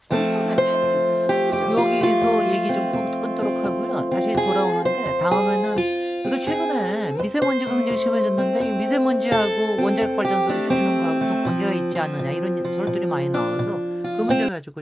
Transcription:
0.11 0.77 F2 medium
0.11 5.78 F3 soft
0.11 1.30 A3 soft
0.11 1.29 C4 soft
0.11 0.57 A4 soft
0.58 1.76 C5 medium
0.82 1.48 F2 medium
1.29 2.00 A3 soft
1.29 1.52 G4 medium
1.52 2.18 F2 medium
1.52 2.47 G4 medium
1.77 2.00 F4 medium
2.01 5.78 A3 soft
2.01 4.14 F4 medium
2.21 2.88 F2 medium
2.69 2.94 C4 soft
2.93 3.60 F2 medium
2.93 3.42 C4 soft
3.42 4.11 C4 soft
3.65 4.31 F2 medium
4.11 6.24 C4 soft
4.35 5.01 F2 medium
4.35 4.84 G#4 medium
4.85 5.31 C5 medium
5.06 5.72 F2 medium
5.31 5.77 G#4 medium
5.76 6.43 F2 medium
5.76 6.47 F4 medium
6.24 8.37 C4 soft
6.47 7.14 F2 medium
6.47 7.20 G#4 medium
7.19 7.85 F2 medium
7.19 7.41 C5 medium
7.42 9.31 C5 medium
7.67 10.49 A3 soft
7.90 8.56 F2 medium
8.38 8.60 C4 soft
8.60 9.26 F2 medium
8.60 9.77 C4 soft
9.31 9.97 F2 medium
9.31 10.24 A4 medium
9.78 10.49 C4 soft
10.02 10.68 F2 medium
10.24 11.20 G4 medium
10.49 11.20 A3 soft
10.49 10.70 D4 medium
10.70 11.39 F2 medium
10.70 13.55 C4 medium
11.21 11.45 A3 soft
11.45 12.11 A#2 medium
11.45 11.95 F3 soft
11.95 12.64 F3 soft
12.19 12.83 A#2 medium
12.65 14.49 F3 soft
12.87 13.52 A#2 medium
13.34 14.25 D4 soft
13.59 14.24 A#2 medium
14.04 14.30 F4 soft
14.29 14.49 A#2 medium
14.29 14.49 C4 loud

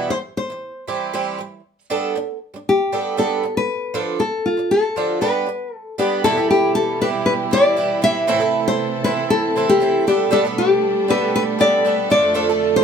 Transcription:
0.00 0.11 E2 medium
0.00 0.12 B2 medium
0.00 0.10 E3 medium
0.00 0.12 G3 medium
0.00 0.12 B3 medium
0.00 0.12 E4 medium
0.10 0.32 E3 soft
0.10 0.32 G3 medium
0.10 0.17 C5 medium
0.37 0.85 C5 medium
0.50 0.70 E3 soft
0.50 0.71 G3 soft
0.87 1.12 E3 medium
0.87 1.12 G3 medium
0.87 1.13 C4 medium
0.87 1.13 G4 medium
1.13 1.37 E3 medium
1.13 1.39 G3 medium
1.13 1.39 C4 medium
1.13 1.40 G4 medium
1.39 1.59 E3 medium
1.39 1.60 G3 medium
1.90 2.14 G3 medium
1.90 2.16 B3 medium
1.90 2.16 D4 medium
1.90 2.16 A4 medium
2.16 2.36 G3 medium
2.16 2.37 D4 medium
2.54 2.74 G3 soft
2.54 2.75 D4 soft
2.69 3.16 G4 medium
2.92 3.16 G3 medium
2.92 3.17 B3 medium
2.92 3.17 D4 medium
2.92 3.17 A4 medium
3.17 3.42 G3 medium
3.17 3.44 B3 medium
3.17 3.44 D4 medium
3.17 3.44 A4 medium
3.17 3.57 A4 medium
3.43 3.64 G3 medium
3.43 3.65 D4 medium
3.57 4.17 B4 medium
3.94 4.19 D3 medium
3.94 4.18 F3 medium
3.94 4.20 D4 medium
3.94 4.20 F4 medium
3.94 4.20 A4 medium
4.19 4.41 D3 medium
4.19 4.40 F3 medium
4.19 4.46 A4 medium
4.46 4.72 F4 medium
4.57 4.79 D3 medium
4.57 4.78 F3 soft
4.71 5.21 A4 medium
4.96 5.21 D3 medium
4.96 5.22 F3 medium
4.96 5.21 D4 medium
4.96 5.22 F4 medium
4.96 5.22 A4 medium
5.21 5.45 G3 medium
5.21 5.48 B3 medium
5.21 5.47 D4 medium
5.21 5.76 B4 medium
5.21 5.48 B4 medium
5.47 5.68 G3 medium
5.76 5.95 A4 medium
5.98 6.24 G3 medium
5.98 6.25 B3 medium
5.98 6.24 D4 medium
5.98 6.24 G4 medium
5.98 6.25 B4 medium
6.23 6.37 E2 medium
6.23 8.26 B2 medium
6.23 6.37 B2 medium
6.23 10.03 E3 medium
6.23 6.38 E3 medium
6.23 8.26 G3 medium
6.23 6.37 G3 medium
6.23 10.03 E4 medium
6.23 6.37 E4 medium
6.23 8.26 G4 medium
6.23 6.36 G4 loud
6.23 6.48 A4 loud
6.37 7.01 E3 soft
6.37 7.00 G3 soft
6.37 7.02 E4 medium
6.37 7.01 G4 medium
6.50 6.74 G4 medium
6.75 6.99 A4 loud
7.01 7.51 E3 medium
7.01 7.51 G3 medium
7.01 7.52 E4 medium
7.01 7.52 G4 medium
7.01 7.08 B4 loud
7.26 7.33 B4 loud
7.51 7.75 E3 medium
7.51 7.76 G3 medium
7.51 7.76 E4 medium
7.51 7.77 G4 medium
7.51 8.03 D5 loud
7.76 8.01 E3 medium
7.76 8.01 G3 medium
7.76 8.02 E4 medium
7.76 8.03 G4 medium
8.02 8.27 E3 medium
8.02 8.28 G3 medium
8.02 8.27 E4 medium
8.02 8.28 G4 medium
8.02 8.67 E5 loud
8.27 8.41 A2 medium
8.27 10.06 C3 medium
8.27 8.41 E3 medium
8.27 12.84 A3 medium
8.27 8.40 C4 medium
8.27 8.40 E4 medium
8.27 10.05 A4 medium
8.27 8.39 A4 loud
8.40 9.04 C4 soft
8.40 9.05 E4 medium
8.40 9.05 A4 medium
8.68 9.03 C5 loud
9.04 9.55 E3 medium
9.04 9.55 C4 medium
9.04 9.56 E4 medium
9.04 9.57 A4 medium
9.04 9.11 B4 loud
9.30 9.69 A4 loud
9.56 9.79 E3 medium
9.56 9.80 C4 medium
9.56 9.81 E4 medium
9.56 9.82 A4 medium
9.69 10.06 G4 loud
9.80 10.06 E3 medium
9.80 10.07 C4 medium
9.80 10.07 E4 medium
9.80 10.08 A4 medium
10.07 12.09 B2 medium
10.07 10.29 G3 medium
10.07 12.10 G3 medium
10.07 10.30 B3 medium
10.07 12.09 D4 medium
10.07 10.31 D4 medium
10.07 10.32 G4 medium
10.07 12.84 A4 loud
10.07 10.31 A4 medium
10.31 10.44 G3 medium
10.31 10.45 B3 medium
10.31 10.45 D4 medium
10.31 10.43 A4 medium
10.31 10.39 A4 loud
10.45 11.08 B3 soft
10.45 11.09 D4 medium
10.45 11.10 A4 medium
10.58 11.11 G4 loud
11.08 11.57 G3 medium
11.08 11.59 B3 medium
11.08 11.60 D4 medium
11.08 11.60 A4 medium
11.08 11.34 B4 loud
11.36 11.42 B4 loud
11.59 11.83 G3 medium
11.59 11.85 B3 medium
11.59 11.85 D4 medium
11.59 11.86 A4 medium
11.59 12.10 D5 loud
11.85 12.10 G3 medium
11.85 12.10 B3 medium
11.85 12.10 D4 medium
11.85 12.10 A4 medium
12.10 12.84 F2 medium
12.10 12.84 D3 medium
12.10 12.33 F3 medium
12.10 12.84 F3 medium
12.10 12.34 A3 medium
12.10 12.34 D4 medium
12.10 12.84 F4 medium
12.10 12.34 A4 medium
12.10 12.76 D5 loud
12.34 12.48 F3 medium
12.34 12.49 A3 medium
12.34 12.48 D4 loud
12.34 12.48 A4 medium
12.49 12.84 A3 soft
12.49 12.84 D4 medium
12.49 12.84 A4 medium
12.76 12.84 C5 loud

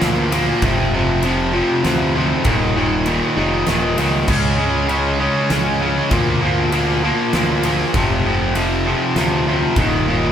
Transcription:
0.01 0.51 D2 medium
0.01 0.30 A#2 loud
0.01 0.31 F3 loud
0.01 0.32 A#3 loud
0.01 snare medium
0.01 ride medium
0.31 0.61 A#2 medium
0.31 0.61 F3 loud
0.31 0.61 A#3 loud
0.31 ride medium
0.62 1.61 F1 loud
0.62 0.91 F2 loud
0.62 0.93 C3 loud
0.62 0.93 F3 loud
0.62 kick loud
0.62 ride medium
0.93 1.23 F2 medium
0.93 1.23 C3 loud
0.93 1.24 F3 loud
1.23 1.52 F2 loud
1.23 1.53 C3 loud
1.23 1.54 F3 loud
1.23 ride medium
1.53 1.83 F2 loud
1.53 1.84 C3 loud
1.53 1.84 F3 loud
1.84 2.34 D2 loud
1.84 2.13 F2 loud
1.84 2.14 C3 loud
1.84 2.15 F3 loud
1.84 snare medium
1.84 ride medium
2.14 2.44 F2 loud
2.14 2.44 C3 medium
2.14 2.44 F3 loud
2.44 3.20 D#1 loud
2.44 2.74 D#2 loud
2.44 2.75 A#2 loud
2.44 2.75 D#3 loud
2.44 kick loud
2.44 ride medium
2.75 3.05 D#2 medium
2.75 3.06 A#2 medium
2.75 3.07 D#3 loud
3.06 3.36 D#2 medium
3.06 3.36 A#2 loud
3.06 3.37 D#3 loud
3.06 ride medium
3.37 3.65 F1 medium
3.37 3.66 D#2 medium
3.37 3.67 A#2 medium
3.37 3.67 D#3 medium
3.67 3.95 D#1 medium
3.67 3.96 D#2 loud
3.67 3.97 A#2 loud
3.67 3.98 D#3 loud
3.67 snare medium
3.67 ride medium
3.98 4.26 C#2 medium
3.98 4.27 D#2 medium
3.98 4.27 A#2 medium
3.98 4.28 D#3 loud
3.98 ride medium
4.28 5.27 C#2 loud
4.28 4.57 C#3 loud
4.28 4.58 G#3 loud
4.28 4.58 C#4 loud
4.28 kick loud
4.28 crash loud
4.58 4.87 C#3 medium
4.58 4.88 G#3 medium
4.58 4.88 C#4 loud
4.88 5.18 C#3 loud
4.88 5.20 G#3 loud
4.88 5.19 C#4 loud
4.88 ride medium
5.19 5.49 C#3 medium
5.19 5.50 G#3 medium
5.19 5.50 C#4 loud
5.50 6.00 C#2 medium
5.50 5.80 C#3 loud
5.50 5.81 G#3 loud
5.50 5.81 C#4 loud
5.50 snare medium
5.50 ride medium
5.81 6.10 C#3 medium
5.81 6.11 G#3 medium
5.81 6.10 C#4 loud
6.10 7.10 D2 loud
6.10 6.40 A#2 loud
6.10 6.42 F3 loud
6.10 6.42 A#3 loud
6.10 kick loud
6.10 ride medium
6.42 6.71 A#2 medium
6.42 6.72 F3 medium
6.42 6.72 A#3 loud
6.72 7.01 A#2 loud
6.72 7.02 F3 loud
6.72 7.03 A#3 loud
6.72 ride medium
7.03 7.33 A#2 medium
7.03 7.33 F3 loud
7.03 7.34 A#3 loud
7.33 7.83 D2 loud
7.33 7.63 A#2 loud
7.33 7.64 F3 loud
7.33 7.65 A#3 loud
7.33 snare medium
7.33 ride medium
7.63 7.93 A#2 medium
7.63 7.93 F3 loud
7.63 7.93 A#3 loud
7.63 ride medium
7.94 8.93 F1 loud
7.94 8.23 F2 loud
7.94 8.25 C3 loud
7.94 8.25 F3 loud
7.94 kick loud
7.94 ride medium
8.25 8.54 F2 medium
8.25 8.55 C3 loud
8.25 8.55 F3 loud
8.55 8.85 F2 loud
8.55 8.85 C3 loud
8.55 8.86 F3 loud
8.55 ride medium
8.86 9.15 F2 loud
8.86 9.16 C3 loud
8.86 9.17 F3 loud
9.16 9.65 D2 loud
9.16 9.46 F2 medium
9.16 9.47 C3 loud
9.16 9.47 F3 loud
9.16 snare medium
9.16 ride medium
9.47 9.75 F2 medium
9.47 9.76 C3 loud
9.47 9.76 F3 loud
9.76 10.31 D#1 loud
9.76 10.07 D#2 loud
9.76 10.08 A#2 loud
9.76 10.08 D#3 loud
9.76 kick loud
9.76 ride medium
10.08 10.31 D#2 loud
10.08 10.31 A#2 medium
10.08 10.31 D#3 loud

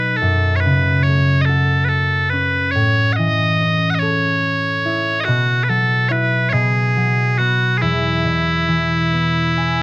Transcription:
0.00 0.25 B2 medium
0.00 0.25 F#3 soft
0.00 1.54 B3 soft
0.00 2.46 D#4 soft
0.00 0.16 B4 medium
0.16 0.56 A4 medium
0.22 2.80 F#2 medium
0.56 0.60 C#5 medium
0.60 1.03 B4 medium
0.65 2.80 C#3 soft
1.03 1.41 C#5 medium
1.08 4.41 A3 soft
1.41 1.45 D#5 medium
1.45 3.92 F#4 soft
1.45 1.84 A4 medium
1.84 1.88 B4 medium
1.88 2.29 A4 medium
2.29 3.60 C#4 medium
2.29 2.71 B4 medium
2.71 5.33 A2 medium
2.71 3.13 C#5 medium
3.13 3.90 D#5 medium
3.13 3.16 F#5 medium
3.18 5.33 E3 medium
3.60 6.50 C#4 soft
3.90 3.95 F#5 medium
3.95 3.99 D#5 medium
3.99 6.22 A4 medium
3.99 5.20 C#5 medium
4.85 6.10 E4 medium
5.20 5.25 D#5 medium
5.25 6.52 B2 medium
5.25 5.64 F#4 medium
5.64 5.69 B4 medium
5.69 6.59 F#3 medium
5.69 6.09 A4 medium
6.09 8.72 E4 medium
6.09 6.49 B4 medium
6.09 6.12 C#5 medium
6.49 7.87 B2 medium
6.49 7.38 G#4 medium
6.49 6.53 C#5 medium
6.97 7.87 F#3 medium
7.38 9.13 B3 medium
7.38 7.78 F#4 medium
7.78 7.82 G#4 medium
7.82 9.82 E2 medium
7.82 9.82 E4 medium
8.24 9.82 B2 soft
8.68 9.82 E3 soft
9.13 9.82 B3 medium
9.57 9.82 G#5 medium

